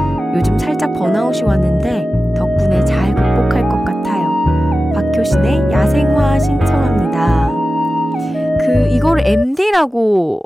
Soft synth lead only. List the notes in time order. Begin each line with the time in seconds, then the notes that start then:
Already playing: A#5
0.18 F#5
1.03 E5
1.27 D#5
2.33 D#5
3.00 F#5
3.62 G#5
4.05 A#5
4.71 F#5
4.91 D#5
5.33 C#5
5.75 D#5
6.42 F#5
7.05 G#5
7.48 A#5
8.14 F#5
8.34 D#5
8.76 D5
9.20 D5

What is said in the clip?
요즘 살짝 번아웃이 왔는데 덕분에 잘 극복할 것 같아요. 박효신의 야생화 신청합니다. 그, 이거를 MD라고